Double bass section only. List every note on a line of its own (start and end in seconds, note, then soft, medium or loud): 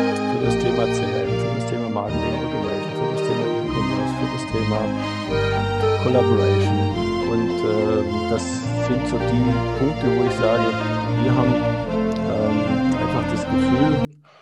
0.41 0.93 A#1 soft
1.25 1.77 A#1 soft
2.08 2.59 D#2 soft
3.70 4.19 C2 soft
4.50 4.99 G#1 soft
5.29 5.78 G1 medium
6.94 7.47 F1 soft
8.65 10.24 A#1 soft
10.28 11.07 A1 soft
11.09 11.88 A#1 soft
11.88 13.43 F1 soft
13.47 14.05 E1 soft